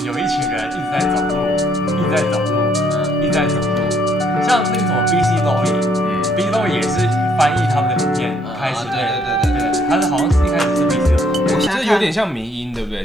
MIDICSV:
0, 0, Header, 1, 9, 480
1, 0, Start_track
1, 0, Key_signature, 2, "major"
1, 0, Tempo, 582524
1, 96, Time_signature, 4, 2, 24, 8
1, 9617, End_track
2, 0, Start_track
2, 0, Title_t, "Synth texture"
2, 0, Program_c, 0, 99
2, 0, Note_on_c, 0, 86, 78
2, 101, Note_on_c, 0, 74, 78
2, 106, Note_off_c, 0, 86, 0
2, 6819, Note_off_c, 0, 74, 0
2, 9617, End_track
3, 0, Start_track
3, 0, Title_t, "Soft synth lead"
3, 0, Program_c, 1, 80
3, 105, Note_on_c, 1, 78, 106
3, 548, Note_off_c, 1, 78, 0
3, 583, Note_on_c, 1, 78, 100
3, 1065, Note_on_c, 1, 74, 96
3, 1077, Note_off_c, 1, 78, 0
3, 1541, Note_off_c, 1, 74, 0
3, 1544, Note_on_c, 1, 72, 95
3, 1987, Note_off_c, 1, 72, 0
3, 2025, Note_on_c, 1, 74, 93
3, 2264, Note_on_c, 1, 75, 87
3, 2276, Note_off_c, 1, 74, 0
3, 2504, Note_on_c, 1, 74, 96
3, 2517, Note_off_c, 1, 75, 0
3, 3460, Note_off_c, 1, 74, 0
3, 3464, Note_on_c, 1, 78, 107
3, 3907, Note_off_c, 1, 78, 0
3, 3946, Note_on_c, 1, 78, 106
3, 4425, Note_on_c, 1, 74, 91
3, 4437, Note_off_c, 1, 78, 0
3, 4898, Note_off_c, 1, 74, 0
3, 4903, Note_on_c, 1, 74, 90
3, 5347, Note_off_c, 1, 74, 0
3, 5382, Note_on_c, 1, 78, 92
3, 5489, Note_off_c, 1, 78, 0
3, 5619, Note_on_c, 1, 78, 104
3, 7025, Note_off_c, 1, 78, 0
3, 7296, Note_on_c, 1, 79, 102
3, 7364, Note_on_c, 1, 78, 85
3, 7377, Note_off_c, 1, 79, 0
3, 7423, Note_on_c, 1, 79, 111
3, 7436, Note_off_c, 1, 78, 0
3, 7780, Note_on_c, 1, 78, 107
3, 7792, Note_off_c, 1, 79, 0
3, 8258, Note_off_c, 1, 78, 0
3, 8502, Note_on_c, 1, 74, 124
3, 8983, Note_on_c, 1, 72, 117
3, 8996, Note_off_c, 1, 74, 0
3, 9617, Note_off_c, 1, 72, 0
3, 9617, End_track
4, 0, Start_track
4, 0, Title_t, "Felt piano"
4, 0, Program_c, 2, 0
4, 807, Note_on_c, 2, 54, 68
4, 824, Note_on_c, 2, 62, 60
4, 839, Note_on_c, 2, 69, 75
4, 1632, Note_off_c, 2, 54, 0
4, 1641, Note_off_c, 2, 62, 0
4, 1648, Note_off_c, 2, 69, 0
4, 1665, Note_on_c, 2, 54, 64
4, 1671, Note_on_c, 2, 62, 58
4, 1680, Note_on_c, 2, 69, 70
4, 1819, Note_off_c, 2, 54, 0
4, 1822, Note_off_c, 2, 62, 0
4, 1826, Note_off_c, 2, 69, 0
4, 2719, Note_on_c, 2, 54, 68
4, 2734, Note_on_c, 2, 62, 60
4, 2751, Note_on_c, 2, 69, 75
4, 3548, Note_off_c, 2, 54, 0
4, 3556, Note_off_c, 2, 62, 0
4, 3564, Note_off_c, 2, 69, 0
4, 3578, Note_on_c, 2, 54, 63
4, 3588, Note_on_c, 2, 62, 60
4, 3596, Note_on_c, 2, 69, 69
4, 3735, Note_off_c, 2, 54, 0
4, 3740, Note_off_c, 2, 62, 0
4, 3744, Note_off_c, 2, 69, 0
4, 4643, Note_on_c, 2, 54, 70
4, 4658, Note_on_c, 2, 62, 63
4, 4675, Note_on_c, 2, 69, 80
4, 5470, Note_off_c, 2, 54, 0
4, 5477, Note_off_c, 2, 62, 0
4, 5486, Note_off_c, 2, 69, 0
4, 5503, Note_on_c, 2, 54, 67
4, 5511, Note_on_c, 2, 62, 59
4, 5518, Note_on_c, 2, 69, 72
4, 5658, Note_off_c, 2, 54, 0
4, 5662, Note_off_c, 2, 62, 0
4, 5665, Note_off_c, 2, 69, 0
4, 6560, Note_on_c, 2, 54, 71
4, 6577, Note_on_c, 2, 62, 65
4, 6594, Note_on_c, 2, 69, 74
4, 6808, Note_off_c, 2, 54, 0
4, 6817, Note_off_c, 2, 62, 0
4, 6825, Note_off_c, 2, 69, 0
4, 8489, Note_on_c, 2, 54, 78
4, 8497, Note_on_c, 2, 62, 72
4, 8505, Note_on_c, 2, 69, 88
4, 8951, Note_off_c, 2, 54, 0
4, 8955, Note_off_c, 2, 62, 0
4, 8959, Note_off_c, 2, 69, 0
4, 8970, Note_on_c, 2, 54, 76
4, 8978, Note_on_c, 2, 62, 72
4, 8987, Note_on_c, 2, 72, 90
4, 9074, Note_off_c, 2, 54, 0
4, 9078, Note_off_c, 2, 62, 0
4, 9082, Note_off_c, 2, 72, 0
4, 9101, Note_on_c, 2, 54, 76
4, 9108, Note_on_c, 2, 62, 71
4, 9117, Note_on_c, 2, 69, 88
4, 9427, Note_off_c, 2, 54, 0
4, 9430, Note_off_c, 2, 62, 0
4, 9435, Note_off_c, 2, 69, 0
4, 9441, Note_on_c, 2, 54, 98
4, 9455, Note_on_c, 2, 62, 91
4, 9474, Note_on_c, 2, 69, 109
4, 9617, Note_off_c, 2, 54, 0
4, 9617, Note_off_c, 2, 62, 0
4, 9617, Note_off_c, 2, 69, 0
4, 9617, End_track
5, 0, Start_track
5, 0, Title_t, "Kalimba"
5, 0, Program_c, 3, 108
5, 0, Note_on_c, 3, 62, 96
5, 98, Note_off_c, 3, 62, 0
5, 7777, Note_on_c, 3, 62, 79
5, 7902, Note_off_c, 3, 62, 0
5, 8017, Note_on_c, 3, 66, 82
5, 8142, Note_off_c, 3, 66, 0
5, 8148, Note_on_c, 3, 62, 77
5, 8375, Note_off_c, 3, 62, 0
5, 8391, Note_on_c, 3, 62, 98
5, 8857, Note_off_c, 3, 62, 0
5, 8873, Note_on_c, 3, 62, 69
5, 8932, Note_off_c, 3, 62, 0
5, 8974, Note_on_c, 3, 60, 69
5, 9094, Note_off_c, 3, 60, 0
5, 9107, Note_on_c, 3, 66, 67
5, 9210, Note_off_c, 3, 66, 0
5, 9214, Note_on_c, 3, 62, 84
5, 9341, Note_off_c, 3, 62, 0
5, 9452, Note_on_c, 3, 66, 78
5, 9580, Note_off_c, 3, 66, 0
5, 9587, Note_on_c, 3, 62, 74
5, 9617, Note_off_c, 3, 62, 0
5, 9617, End_track
6, 0, Start_track
6, 0, Title_t, "Ambient pad"
6, 0, Program_c, 4, 92
6, 99, Note_on_c, 4, 54, 67
6, 100, Note_on_c, 4, 45, 76
6, 100, Note_on_c, 4, 50, 69
6, 101, Note_on_c, 4, 62, 68
6, 101, Note_on_c, 4, 66, 83
6, 3906, Note_off_c, 4, 62, 0
6, 3929, Note_on_c, 4, 60, 68
6, 6784, Note_off_c, 4, 60, 0
6, 6785, Note_off_c, 4, 50, 0
6, 6785, Note_off_c, 4, 54, 0
6, 6786, Note_off_c, 4, 45, 0
6, 6786, Note_off_c, 4, 66, 0
6, 7769, Note_on_c, 4, 45, 81
6, 7769, Note_on_c, 4, 69, 89
6, 7771, Note_on_c, 4, 62, 75
6, 7772, Note_on_c, 4, 54, 75
6, 7773, Note_on_c, 4, 50, 77
6, 9617, Note_off_c, 4, 45, 0
6, 9617, Note_off_c, 4, 50, 0
6, 9617, Note_off_c, 4, 54, 0
6, 9617, Note_off_c, 4, 62, 0
6, 9617, Note_off_c, 4, 69, 0
6, 9617, End_track
7, 0, Start_track
7, 0, Title_t, "Sub bass"
7, 0, Program_c, 5, 38
7, 8497, Note_on_c, 5, 38, 104
7, 8602, Note_off_c, 5, 38, 0
7, 9111, Note_on_c, 5, 38, 109
7, 9196, Note_off_c, 5, 38, 0
7, 9617, End_track
8, 0, Start_track
8, 0, Title_t, "Darbuka"
8, 4307, Note_on_c, 9, 64, 88
8, 4310, Note_on_c, 9, 63, 73
8, 4389, Note_off_c, 9, 64, 0
8, 4392, Note_off_c, 9, 63, 0
8, 4416, Note_on_c, 9, 62, 50
8, 4498, Note_off_c, 9, 62, 0
8, 5132, Note_on_c, 9, 63, 61
8, 5214, Note_off_c, 9, 63, 0
8, 5271, Note_on_c, 9, 63, 51
8, 5353, Note_off_c, 9, 63, 0
8, 5374, Note_on_c, 9, 62, 30
8, 5456, Note_off_c, 9, 62, 0
8, 5749, Note_on_c, 9, 64, 88
8, 5832, Note_off_c, 9, 64, 0
8, 6227, Note_on_c, 9, 64, 91
8, 6235, Note_on_c, 9, 63, 69
8, 6309, Note_off_c, 9, 64, 0
8, 6318, Note_off_c, 9, 63, 0
8, 6341, Note_on_c, 9, 62, 54
8, 6423, Note_off_c, 9, 62, 0
8, 9617, End_track
9, 0, Start_track
9, 0, Title_t, "Drums"
9, 106, Note_on_c, 9, 82, 29
9, 189, Note_off_c, 9, 82, 0
9, 346, Note_on_c, 9, 82, 72
9, 428, Note_off_c, 9, 82, 0
9, 478, Note_on_c, 9, 82, 35
9, 561, Note_off_c, 9, 82, 0
9, 587, Note_on_c, 9, 82, 28
9, 669, Note_off_c, 9, 82, 0
9, 826, Note_on_c, 9, 82, 64
9, 909, Note_off_c, 9, 82, 0
9, 958, Note_on_c, 9, 82, 37
9, 1040, Note_off_c, 9, 82, 0
9, 1067, Note_on_c, 9, 82, 29
9, 1149, Note_off_c, 9, 82, 0
9, 1304, Note_on_c, 9, 82, 63
9, 1387, Note_off_c, 9, 82, 0
9, 1437, Note_on_c, 9, 82, 35
9, 1519, Note_off_c, 9, 82, 0
9, 1548, Note_on_c, 9, 82, 29
9, 1630, Note_off_c, 9, 82, 0
9, 1786, Note_on_c, 9, 82, 65
9, 1869, Note_off_c, 9, 82, 0
9, 1919, Note_on_c, 9, 82, 39
9, 2001, Note_off_c, 9, 82, 0
9, 2027, Note_on_c, 9, 82, 29
9, 2109, Note_off_c, 9, 82, 0
9, 2264, Note_on_c, 9, 82, 73
9, 2347, Note_off_c, 9, 82, 0
9, 2397, Note_on_c, 9, 82, 38
9, 2479, Note_off_c, 9, 82, 0
9, 2506, Note_on_c, 9, 82, 29
9, 2588, Note_off_c, 9, 82, 0
9, 2742, Note_on_c, 9, 82, 70
9, 2825, Note_off_c, 9, 82, 0
9, 2876, Note_on_c, 9, 82, 39
9, 2958, Note_off_c, 9, 82, 0
9, 2984, Note_on_c, 9, 82, 33
9, 3066, Note_off_c, 9, 82, 0
9, 3222, Note_on_c, 9, 82, 66
9, 3304, Note_off_c, 9, 82, 0
9, 3353, Note_on_c, 9, 82, 37
9, 3436, Note_off_c, 9, 82, 0
9, 3461, Note_on_c, 9, 82, 31
9, 3543, Note_off_c, 9, 82, 0
9, 3700, Note_on_c, 9, 82, 71
9, 3783, Note_off_c, 9, 82, 0
9, 3831, Note_on_c, 9, 82, 42
9, 3914, Note_off_c, 9, 82, 0
9, 3941, Note_on_c, 9, 82, 31
9, 4024, Note_off_c, 9, 82, 0
9, 4180, Note_on_c, 9, 82, 74
9, 4262, Note_off_c, 9, 82, 0
9, 4311, Note_on_c, 9, 82, 37
9, 4393, Note_off_c, 9, 82, 0
9, 4422, Note_on_c, 9, 82, 28
9, 4505, Note_off_c, 9, 82, 0
9, 4661, Note_on_c, 9, 82, 71
9, 4744, Note_off_c, 9, 82, 0
9, 4795, Note_on_c, 9, 82, 42
9, 4878, Note_off_c, 9, 82, 0
9, 4901, Note_on_c, 9, 82, 30
9, 4983, Note_off_c, 9, 82, 0
9, 5141, Note_on_c, 9, 82, 70
9, 5223, Note_off_c, 9, 82, 0
9, 5273, Note_on_c, 9, 82, 40
9, 5356, Note_off_c, 9, 82, 0
9, 5382, Note_on_c, 9, 82, 32
9, 5464, Note_off_c, 9, 82, 0
9, 5622, Note_on_c, 9, 82, 70
9, 5704, Note_off_c, 9, 82, 0
9, 5755, Note_on_c, 9, 82, 44
9, 5838, Note_off_c, 9, 82, 0
9, 5863, Note_on_c, 9, 82, 31
9, 5945, Note_off_c, 9, 82, 0
9, 6101, Note_on_c, 9, 82, 75
9, 6184, Note_off_c, 9, 82, 0
9, 6237, Note_on_c, 9, 82, 39
9, 6319, Note_off_c, 9, 82, 0
9, 6343, Note_on_c, 9, 82, 29
9, 6425, Note_off_c, 9, 82, 0
9, 6583, Note_on_c, 9, 82, 67
9, 6665, Note_off_c, 9, 82, 0
9, 6713, Note_on_c, 9, 82, 39
9, 6796, Note_off_c, 9, 82, 0
9, 7774, Note_on_c, 9, 36, 123
9, 7774, Note_on_c, 9, 46, 72
9, 7783, Note_on_c, 9, 82, 43
9, 7856, Note_off_c, 9, 36, 0
9, 7857, Note_off_c, 9, 46, 0
9, 7865, Note_off_c, 9, 82, 0
9, 7908, Note_on_c, 9, 46, 45
9, 7990, Note_off_c, 9, 46, 0
9, 8023, Note_on_c, 9, 82, 81
9, 8105, Note_off_c, 9, 82, 0
9, 8158, Note_on_c, 9, 82, 30
9, 8240, Note_off_c, 9, 82, 0
9, 8257, Note_on_c, 9, 46, 66
9, 8265, Note_on_c, 9, 82, 44
9, 8340, Note_off_c, 9, 46, 0
9, 8348, Note_off_c, 9, 82, 0
9, 8389, Note_on_c, 9, 46, 49
9, 8472, Note_off_c, 9, 46, 0
9, 8495, Note_on_c, 9, 36, 104
9, 8503, Note_on_c, 9, 82, 80
9, 8577, Note_off_c, 9, 36, 0
9, 8586, Note_off_c, 9, 82, 0
9, 8629, Note_on_c, 9, 46, 29
9, 8637, Note_on_c, 9, 82, 33
9, 8712, Note_off_c, 9, 46, 0
9, 8720, Note_off_c, 9, 82, 0
9, 8735, Note_on_c, 9, 39, 83
9, 8735, Note_on_c, 9, 46, 75
9, 8744, Note_on_c, 9, 82, 44
9, 8818, Note_off_c, 9, 39, 0
9, 8818, Note_off_c, 9, 46, 0
9, 8826, Note_off_c, 9, 82, 0
9, 8867, Note_on_c, 9, 46, 42
9, 8875, Note_on_c, 9, 82, 30
9, 8949, Note_off_c, 9, 46, 0
9, 8957, Note_off_c, 9, 82, 0
9, 8982, Note_on_c, 9, 82, 77
9, 9065, Note_off_c, 9, 82, 0
9, 9108, Note_on_c, 9, 46, 32
9, 9116, Note_on_c, 9, 82, 33
9, 9190, Note_off_c, 9, 46, 0
9, 9198, Note_off_c, 9, 82, 0
9, 9215, Note_on_c, 9, 46, 70
9, 9223, Note_on_c, 9, 82, 44
9, 9297, Note_off_c, 9, 46, 0
9, 9306, Note_off_c, 9, 82, 0
9, 9347, Note_on_c, 9, 46, 46
9, 9347, Note_on_c, 9, 75, 59
9, 9430, Note_off_c, 9, 46, 0
9, 9430, Note_off_c, 9, 75, 0
9, 9462, Note_on_c, 9, 82, 82
9, 9545, Note_off_c, 9, 82, 0
9, 9588, Note_on_c, 9, 46, 35
9, 9588, Note_on_c, 9, 75, 67
9, 9617, Note_off_c, 9, 46, 0
9, 9617, Note_off_c, 9, 75, 0
9, 9617, End_track
0, 0, End_of_file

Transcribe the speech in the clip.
有一群人一直在走路，嗯、一直在走路，嗯，一直在走路。嗯、像那个什么 BC Loy，嗯，BC Loy 也是翻译他们的影片开始。对对对对对对，他是好像是一开始是 BC Loy 他们。我现在有点像迷音，对不对？